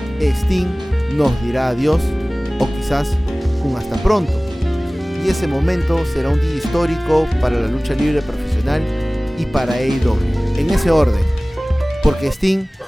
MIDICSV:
0, 0, Header, 1, 5, 480
1, 0, Start_track
1, 0, Tempo, 674157
1, 1371, Time_signature, 4, 2, 24, 8
1, 8781, End_track
2, 0, Start_track
2, 0, Title_t, "Alto saxophone"
2, 0, Program_c, 0, 65
2, 0, Note_on_c, 0, 70, 86
2, 163, Note_off_c, 0, 70, 0
2, 186, Note_on_c, 0, 68, 87
2, 421, Note_on_c, 0, 67, 83
2, 431, Note_off_c, 0, 68, 0
2, 652, Note_off_c, 0, 67, 0
2, 657, Note_on_c, 0, 70, 87
2, 909, Note_on_c, 0, 68, 82
2, 920, Note_off_c, 0, 70, 0
2, 1127, Note_off_c, 0, 68, 0
2, 1132, Note_on_c, 0, 65, 76
2, 1382, Note_on_c, 0, 67, 84
2, 1393, Note_off_c, 0, 65, 0
2, 1616, Note_off_c, 0, 67, 0
2, 1635, Note_on_c, 0, 70, 76
2, 1753, Note_off_c, 0, 70, 0
2, 1782, Note_on_c, 0, 68, 80
2, 2457, Note_off_c, 0, 68, 0
2, 3306, Note_on_c, 0, 65, 89
2, 3483, Note_off_c, 0, 65, 0
2, 3503, Note_on_c, 0, 69, 67
2, 3548, Note_on_c, 0, 67, 98
2, 3559, Note_off_c, 0, 69, 0
2, 4016, Note_on_c, 0, 70, 95
2, 4027, Note_off_c, 0, 67, 0
2, 4211, Note_off_c, 0, 70, 0
2, 4227, Note_on_c, 0, 69, 70
2, 4250, Note_on_c, 0, 70, 103
2, 4261, Note_off_c, 0, 69, 0
2, 4506, Note_on_c, 0, 69, 92
2, 4517, Note_off_c, 0, 70, 0
2, 4736, Note_on_c, 0, 65, 97
2, 4747, Note_off_c, 0, 69, 0
2, 5211, Note_on_c, 0, 66, 91
2, 5222, Note_off_c, 0, 65, 0
2, 5424, Note_on_c, 0, 61, 62
2, 5434, Note_off_c, 0, 66, 0
2, 5462, Note_on_c, 0, 62, 90
2, 5472, Note_off_c, 0, 61, 0
2, 5940, Note_on_c, 0, 59, 73
2, 5951, Note_off_c, 0, 62, 0
2, 6133, Note_off_c, 0, 59, 0
2, 6143, Note_on_c, 0, 59, 50
2, 6161, Note_on_c, 0, 60, 83
2, 6172, Note_off_c, 0, 59, 0
2, 6886, Note_off_c, 0, 60, 0
2, 8781, End_track
3, 0, Start_track
3, 0, Title_t, "Grand piano"
3, 0, Program_c, 1, 0
3, 0, Note_on_c, 1, 56, 60
3, 0, Note_on_c, 1, 58, 53
3, 0, Note_on_c, 1, 60, 50
3, 0, Note_on_c, 1, 62, 62
3, 1341, Note_off_c, 1, 56, 0
3, 1344, Note_off_c, 1, 58, 0
3, 1348, Note_off_c, 1, 62, 0
3, 1363, Note_off_c, 1, 60, 0
3, 1369, Note_on_c, 1, 56, 56
3, 1374, Note_on_c, 1, 60, 54
3, 1377, Note_on_c, 1, 61, 55
3, 1384, Note_on_c, 1, 65, 66
3, 2310, Note_off_c, 1, 56, 0
3, 2313, Note_off_c, 1, 60, 0
3, 2314, Note_off_c, 1, 61, 0
3, 2318, Note_off_c, 1, 65, 0
3, 2321, Note_on_c, 1, 67, 66
3, 2325, Note_on_c, 1, 58, 63
3, 2333, Note_on_c, 1, 61, 62
3, 2334, Note_on_c, 1, 65, 71
3, 2570, Note_on_c, 1, 79, 58
3, 2794, Note_off_c, 1, 79, 0
3, 2802, Note_off_c, 1, 61, 0
3, 2803, Note_off_c, 1, 65, 0
3, 2806, Note_on_c, 1, 77, 63
3, 2949, Note_on_c, 1, 70, 60
3, 2952, Note_on_c, 1, 65, 45
3, 3031, Note_off_c, 1, 77, 0
3, 3034, Note_off_c, 1, 67, 0
3, 3044, Note_on_c, 1, 73, 60
3, 3045, Note_off_c, 1, 70, 0
3, 3045, Note_on_c, 1, 67, 58
3, 3047, Note_off_c, 1, 65, 0
3, 3052, Note_on_c, 1, 61, 49
3, 3179, Note_off_c, 1, 67, 0
3, 3182, Note_on_c, 1, 65, 59
3, 3183, Note_off_c, 1, 61, 0
3, 3188, Note_on_c, 1, 60, 53
3, 3269, Note_off_c, 1, 58, 0
3, 3270, Note_off_c, 1, 73, 0
3, 3278, Note_off_c, 1, 60, 0
3, 3279, Note_on_c, 1, 55, 59
3, 3286, Note_on_c, 1, 53, 53
3, 3289, Note_on_c, 1, 60, 51
3, 3294, Note_on_c, 1, 62, 66
3, 3413, Note_off_c, 1, 65, 0
3, 5176, Note_off_c, 1, 55, 0
3, 5180, Note_off_c, 1, 53, 0
3, 5181, Note_off_c, 1, 60, 0
3, 5184, Note_off_c, 1, 62, 0
3, 5211, Note_on_c, 1, 55, 59
3, 5213, Note_on_c, 1, 59, 54
3, 5217, Note_on_c, 1, 60, 51
3, 5224, Note_on_c, 1, 62, 64
3, 6151, Note_off_c, 1, 55, 0
3, 6152, Note_off_c, 1, 59, 0
3, 6155, Note_off_c, 1, 60, 0
3, 6158, Note_off_c, 1, 62, 0
3, 6168, Note_on_c, 1, 54, 59
3, 6171, Note_on_c, 1, 58, 54
3, 6176, Note_on_c, 1, 60, 54
3, 6178, Note_on_c, 1, 63, 64
3, 7110, Note_off_c, 1, 54, 0
3, 7112, Note_off_c, 1, 58, 0
3, 7114, Note_off_c, 1, 60, 0
3, 7115, Note_off_c, 1, 63, 0
3, 7124, Note_on_c, 1, 69, 54
3, 7130, Note_on_c, 1, 58, 53
3, 7132, Note_on_c, 1, 60, 52
3, 7137, Note_on_c, 1, 65, 63
3, 7376, Note_on_c, 1, 70, 78
3, 7610, Note_on_c, 1, 67, 82
3, 7620, Note_off_c, 1, 70, 0
3, 7768, Note_on_c, 1, 72, 92
3, 7775, Note_off_c, 1, 67, 0
3, 7819, Note_off_c, 1, 69, 0
3, 7822, Note_off_c, 1, 58, 0
3, 7822, Note_off_c, 1, 60, 0
3, 7825, Note_off_c, 1, 65, 0
3, 7925, Note_on_c, 1, 70, 84
3, 7934, Note_off_c, 1, 72, 0
3, 8225, Note_off_c, 1, 70, 0
3, 8239, Note_on_c, 1, 72, 89
3, 8404, Note_on_c, 1, 74, 102
3, 8409, Note_off_c, 1, 72, 0
3, 8553, Note_off_c, 1, 74, 0
3, 8563, Note_on_c, 1, 74, 93
3, 8729, Note_on_c, 1, 72, 87
3, 8732, Note_off_c, 1, 74, 0
3, 8781, Note_off_c, 1, 72, 0
3, 8781, End_track
4, 0, Start_track
4, 0, Title_t, "Upright bass"
4, 0, Program_c, 2, 32
4, 0, Note_on_c, 2, 36, 77
4, 387, Note_off_c, 2, 36, 0
4, 413, Note_on_c, 2, 39, 83
4, 868, Note_off_c, 2, 39, 0
4, 893, Note_on_c, 2, 35, 81
4, 1348, Note_off_c, 2, 35, 0
4, 1374, Note_on_c, 2, 34, 80
4, 1828, Note_off_c, 2, 34, 0
4, 1854, Note_on_c, 2, 32, 77
4, 2308, Note_off_c, 2, 32, 0
4, 2329, Note_on_c, 2, 39, 83
4, 2786, Note_off_c, 2, 39, 0
4, 2809, Note_on_c, 2, 42, 81
4, 3266, Note_off_c, 2, 42, 0
4, 3290, Note_on_c, 2, 41, 87
4, 3746, Note_off_c, 2, 41, 0
4, 3763, Note_on_c, 2, 38, 77
4, 4222, Note_off_c, 2, 38, 0
4, 4253, Note_on_c, 2, 36, 83
4, 4708, Note_off_c, 2, 36, 0
4, 4729, Note_on_c, 2, 34, 85
4, 5185, Note_off_c, 2, 34, 0
4, 5211, Note_on_c, 2, 33, 90
4, 5689, Note_on_c, 2, 31, 82
4, 5699, Note_off_c, 2, 33, 0
4, 6145, Note_off_c, 2, 31, 0
4, 6171, Note_on_c, 2, 32, 95
4, 6627, Note_off_c, 2, 32, 0
4, 6652, Note_on_c, 2, 32, 85
4, 7107, Note_off_c, 2, 32, 0
4, 7137, Note_on_c, 2, 31, 90
4, 7590, Note_off_c, 2, 31, 0
4, 7613, Note_on_c, 2, 29, 89
4, 8068, Note_off_c, 2, 29, 0
4, 8094, Note_on_c, 2, 34, 96
4, 8548, Note_off_c, 2, 34, 0
4, 8577, Note_on_c, 2, 40, 87
4, 8781, Note_off_c, 2, 40, 0
4, 8781, End_track
5, 0, Start_track
5, 0, Title_t, "Drums"
5, 163, Note_on_c, 9, 36, 83
5, 234, Note_off_c, 9, 36, 0
5, 304, Note_on_c, 9, 36, 81
5, 310, Note_on_c, 9, 51, 55
5, 375, Note_off_c, 9, 36, 0
5, 381, Note_off_c, 9, 51, 0
5, 413, Note_on_c, 9, 51, 57
5, 485, Note_off_c, 9, 51, 0
5, 556, Note_on_c, 9, 38, 31
5, 627, Note_off_c, 9, 38, 0
5, 649, Note_on_c, 9, 36, 87
5, 721, Note_off_c, 9, 36, 0
5, 787, Note_on_c, 9, 51, 44
5, 858, Note_off_c, 9, 51, 0
5, 885, Note_on_c, 9, 44, 53
5, 885, Note_on_c, 9, 51, 68
5, 895, Note_on_c, 9, 38, 101
5, 957, Note_off_c, 9, 44, 0
5, 957, Note_off_c, 9, 51, 0
5, 966, Note_off_c, 9, 38, 0
5, 1268, Note_on_c, 9, 51, 38
5, 1339, Note_off_c, 9, 51, 0
5, 1370, Note_on_c, 9, 51, 65
5, 1372, Note_on_c, 9, 36, 88
5, 1441, Note_off_c, 9, 51, 0
5, 1443, Note_off_c, 9, 36, 0
5, 1747, Note_on_c, 9, 51, 49
5, 1818, Note_off_c, 9, 51, 0
5, 1848, Note_on_c, 9, 44, 39
5, 1848, Note_on_c, 9, 51, 58
5, 1856, Note_on_c, 9, 38, 99
5, 1919, Note_off_c, 9, 44, 0
5, 1919, Note_off_c, 9, 51, 0
5, 1927, Note_off_c, 9, 38, 0
5, 2223, Note_on_c, 9, 36, 89
5, 2229, Note_on_c, 9, 51, 49
5, 2294, Note_off_c, 9, 36, 0
5, 2301, Note_off_c, 9, 51, 0
5, 2336, Note_on_c, 9, 51, 61
5, 2407, Note_off_c, 9, 51, 0
5, 2458, Note_on_c, 9, 36, 89
5, 2529, Note_off_c, 9, 36, 0
5, 2711, Note_on_c, 9, 51, 47
5, 2782, Note_off_c, 9, 51, 0
5, 2805, Note_on_c, 9, 44, 48
5, 2805, Note_on_c, 9, 51, 70
5, 2815, Note_on_c, 9, 38, 101
5, 2876, Note_off_c, 9, 44, 0
5, 2876, Note_off_c, 9, 51, 0
5, 2886, Note_off_c, 9, 38, 0
5, 3050, Note_on_c, 9, 36, 90
5, 3121, Note_off_c, 9, 36, 0
5, 3186, Note_on_c, 9, 51, 36
5, 3195, Note_on_c, 9, 38, 30
5, 3257, Note_off_c, 9, 51, 0
5, 3266, Note_off_c, 9, 38, 0
5, 3288, Note_on_c, 9, 51, 60
5, 3289, Note_on_c, 9, 36, 91
5, 3359, Note_off_c, 9, 51, 0
5, 3360, Note_off_c, 9, 36, 0
5, 3668, Note_on_c, 9, 51, 49
5, 3739, Note_off_c, 9, 51, 0
5, 3768, Note_on_c, 9, 44, 45
5, 3768, Note_on_c, 9, 51, 58
5, 3776, Note_on_c, 9, 38, 96
5, 3839, Note_off_c, 9, 44, 0
5, 3839, Note_off_c, 9, 51, 0
5, 3847, Note_off_c, 9, 38, 0
5, 4000, Note_on_c, 9, 36, 78
5, 4071, Note_off_c, 9, 36, 0
5, 4141, Note_on_c, 9, 36, 85
5, 4145, Note_on_c, 9, 51, 50
5, 4212, Note_off_c, 9, 36, 0
5, 4217, Note_off_c, 9, 51, 0
5, 4252, Note_on_c, 9, 51, 56
5, 4323, Note_off_c, 9, 51, 0
5, 4488, Note_on_c, 9, 36, 92
5, 4559, Note_off_c, 9, 36, 0
5, 4629, Note_on_c, 9, 51, 43
5, 4700, Note_off_c, 9, 51, 0
5, 4720, Note_on_c, 9, 44, 54
5, 4720, Note_on_c, 9, 51, 68
5, 4730, Note_on_c, 9, 38, 99
5, 4791, Note_off_c, 9, 44, 0
5, 4791, Note_off_c, 9, 51, 0
5, 4801, Note_off_c, 9, 38, 0
5, 5105, Note_on_c, 9, 51, 36
5, 5176, Note_off_c, 9, 51, 0
5, 5206, Note_on_c, 9, 51, 63
5, 5210, Note_on_c, 9, 36, 95
5, 5277, Note_off_c, 9, 51, 0
5, 5281, Note_off_c, 9, 36, 0
5, 5585, Note_on_c, 9, 51, 48
5, 5656, Note_off_c, 9, 51, 0
5, 5686, Note_on_c, 9, 44, 46
5, 5686, Note_on_c, 9, 51, 63
5, 5694, Note_on_c, 9, 38, 98
5, 5757, Note_off_c, 9, 44, 0
5, 5757, Note_off_c, 9, 51, 0
5, 5765, Note_off_c, 9, 38, 0
5, 6064, Note_on_c, 9, 36, 86
5, 6071, Note_on_c, 9, 51, 49
5, 6135, Note_off_c, 9, 36, 0
5, 6142, Note_off_c, 9, 51, 0
5, 6799, Note_on_c, 9, 38, 65
5, 6870, Note_off_c, 9, 38, 0
5, 6900, Note_on_c, 9, 38, 88
5, 6972, Note_off_c, 9, 38, 0
5, 7040, Note_on_c, 9, 38, 72
5, 7111, Note_off_c, 9, 38, 0
5, 7134, Note_on_c, 9, 36, 101
5, 7134, Note_on_c, 9, 51, 71
5, 7205, Note_off_c, 9, 36, 0
5, 7205, Note_off_c, 9, 51, 0
5, 7511, Note_on_c, 9, 51, 53
5, 7582, Note_off_c, 9, 51, 0
5, 7609, Note_on_c, 9, 44, 49
5, 7609, Note_on_c, 9, 51, 69
5, 7617, Note_on_c, 9, 38, 106
5, 7680, Note_off_c, 9, 44, 0
5, 7680, Note_off_c, 9, 51, 0
5, 7688, Note_off_c, 9, 38, 0
5, 7845, Note_on_c, 9, 36, 96
5, 7916, Note_off_c, 9, 36, 0
5, 7986, Note_on_c, 9, 36, 99
5, 7989, Note_on_c, 9, 51, 58
5, 8057, Note_off_c, 9, 36, 0
5, 8060, Note_off_c, 9, 51, 0
5, 8097, Note_on_c, 9, 51, 67
5, 8168, Note_off_c, 9, 51, 0
5, 8333, Note_on_c, 9, 36, 97
5, 8404, Note_off_c, 9, 36, 0
5, 8473, Note_on_c, 9, 51, 47
5, 8545, Note_off_c, 9, 51, 0
5, 8567, Note_on_c, 9, 44, 53
5, 8567, Note_on_c, 9, 51, 78
5, 8576, Note_on_c, 9, 38, 111
5, 8638, Note_off_c, 9, 44, 0
5, 8638, Note_off_c, 9, 51, 0
5, 8648, Note_off_c, 9, 38, 0
5, 8781, End_track
0, 0, End_of_file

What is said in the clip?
Sting nos dirá adiós o quizás un hasta pronto. Y ese momento será un día histórico para la lucha libre profesional y para AEW. En ese orden, porque Sting